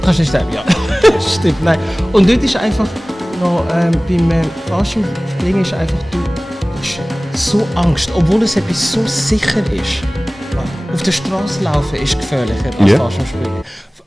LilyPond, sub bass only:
\new Staff \with { instrumentName = "Sub bass" } { \clef bass \time 4/4 \key fis \minor \tempo 4 = 123 fis,,8 fis,,16 r8. cis,16 fis,16 fis,16 fis,16 fis,8 e,,16 fis,8 e,,16 | fis,,8 fis,,16 r8. cis,16 fis,16 r4 r16 e,16 r8 | cis,8 cis,16 r8. gis,16 cis16 cis16 cis16 cis8 b,,16 cis8 b,,16 | cis,8 cis,16 r8. gis,16 cis16 r16 cis16 cis8 b,,16 cis8 b,,16 |
cis,8 cis,16 r8. gis,16 cis16 cis16 cis16 cis8 b,,16 cis8 b,,16 | cis,8 cis,16 r8. gis,16 cis16 r4. cis16 gis,16 | fis,,8 fis,,16 r8. cis,16 fis,16 fis,16 fis,16 fis,8 e,,16 fis,8 e,,16 | }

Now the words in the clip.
Kannst nicht sterben, ja. Stimmt, nein. Und dort ist einfach noch, ähm, beim ähm, Fallschirmspringen ist einfach, du, du hast so Angst, obwohl es etwas so sicher ist. Man, auf der Straße laufen ist gefährlicher als Ja. Fallschirmspringen.